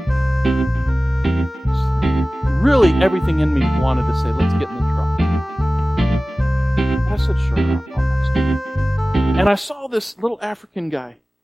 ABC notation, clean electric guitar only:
X:1
M:4/4
L:1/16
Q:1/4=76
K:Cmix
V:1 name="Clean electric guitar"
z2 [G,CEG] z3 [G,CEG] z3 [G,CEG] z3 [G,CEG] [G,CEG] | z2 [F,A,DF] z3 [F,A,DF] z3 [F,A,DF] z3 [F,A,DF] z | z2 [G,CEG] z3 [G,CEG] z3 [G,CEG] z3 [G,CEG] [G,CEG] |]